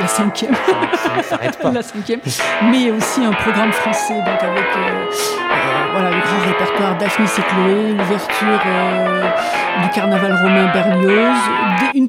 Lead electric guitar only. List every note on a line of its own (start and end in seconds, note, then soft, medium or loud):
3.48 3.63 A4 medium
3.65 3.74 G#4 medium
3.75 3.84 B4 medium
3.85 3.95 E5 medium
3.96 4.11 G#5 loud
4.11 4.25 F5 medium
4.29 4.42 E5 medium
4.44 4.57 C5 medium
4.59 4.73 B4 medium
4.75 4.91 A4 medium
4.91 5.36 G#4 medium
5.38 5.54 F4 medium
5.54 5.67 E4 medium
5.69 5.82 F4 medium
5.84 5.98 G#4 medium
6.00 6.88 G#4 medium
8.47 8.61 G5 medium
8.61 8.76 G#5 loud
8.76 8.91 F5 medium
8.92 9.07 E5 loud
9.07 9.22 D5 medium
9.23 9.38 E5 medium
9.39 9.54 F5 medium
9.53 9.68 G#5 loud
9.68 9.84 A5 loud
9.84 9.99 G#5 loud
9.99 10.15 E5 medium
10.15 10.31 D5 medium
10.31 10.46 F5 loud
10.46 10.60 E5 medium
10.60 10.76 F5 loud
10.76 10.92 E5 medium
10.91 11.08 C5 medium
11.08 11.18 B4 medium
11.17 11.28 E5 medium
11.29 11.39 G#5 loud
11.40 11.56 B5 loud
11.56 11.71 A5 medium
11.71 11.90 G#5 loud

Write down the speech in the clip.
la cinquième. Ça, ne s'arrête pas. la cinquième. Mais aussi un programme français, donc avec euh, euh, voilà, le grand répertoire Daphnis et Chloé, ouverture du carnaval romain Berlioz, une